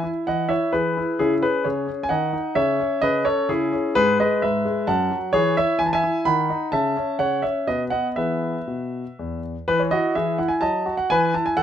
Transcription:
Already playing: E5
0.03 E4
0.27 E3 D#5 F#5
0.49 E4 C#5 E5
0.73 E3 G#4 B4
0.97 E4
1.19 C#3 E4 G#4
1.42 C#4 G#4 B4
1.64 C#3 G#4 C#5
1.87 C#4
2.03 G#5
2.09 D#3 D#5 F#5
2.33 D#4
2.55 C#3 C#5 E5
2.80 C#4
3.02 C#3 B4 D#5
3.25 C#4 A4 C#5
3.49 C#3 E4 G#4
3.73 C#4
3.95 G#2 G#4 B4
4.20 G#3 B4 D#5
4.42 G#2 B4 E5
4.65 G#3
4.87 F#2 F#5 A5
5.11 F#3
5.33 E3 G#4 C#5
5.57 E4 C#5 E5
5.79 E3 G#5
5.86 A5
5.93 E5 G#5
6.04 E4
6.25 D#3 F#5 B5
6.50 D#4
6.72 C#3 E5 A5
6.97 C#4
7.19 C#3 C#5 F#5
7.42 C#4 C#5 E5
7.67 B2 B4 D#5
7.90 B3 D#5 F#5
8.16 E3 B3 G#4 B4 E5
8.67 B2
9.19 E2
9.68 E3 B4
9.79 C#5
9.91 E4 F#4 D#5
10.15 E3 G#4 E5
10.38 E4 F#5
10.48 G#5
10.61 F#3 D#5 A5
10.86 F#4
10.97 F#5
11.10 E3 B4 G#5
11.34 E4 A5
11.46 G#5
11.57 E3 A4 F#5

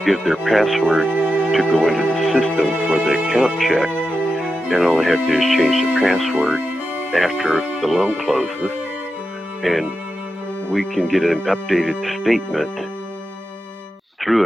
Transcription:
Already playing: F#3 A4 D#5 B5
0.38 E3 G4 E5 B5
2.50 A4
3.59 B4
4.12 G4
4.39 F#4
4.66 C4 E4 E5 C6
6.78 D4 F#4 D5 C6
7.92 A4 D5 C6
8.22 B4
8.54 C5
8.85 B4
9.15 G3 A4 D5 B5
10.40 G4 D5 B5

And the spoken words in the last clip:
give their password to go into the system for the account check, and all they have to do is change the password after the loan closes, and we can get an updated statement through